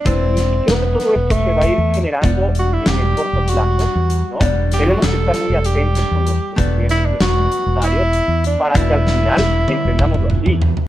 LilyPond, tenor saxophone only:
\new Staff \with { instrumentName = "Tenor saxophone" } { \time 7/8 \key e \minor \tempo 4 = 97 c'4 b4 a4 r8 | r8 fis'16 e'16 g'4 fis'4. | r8 g'16 fis'16 a'4 g'4. | r8 e'16 d'16 fis'4 e'4 d'8 |
e'2. r8 | }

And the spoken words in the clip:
Y, y creo que todo esto se va a ir generando en el corto plazo, ¿no? Tenemos Mm. que estar muy atentos con nuestros clientes y nuestros empresarios para que al final entendámoslo así.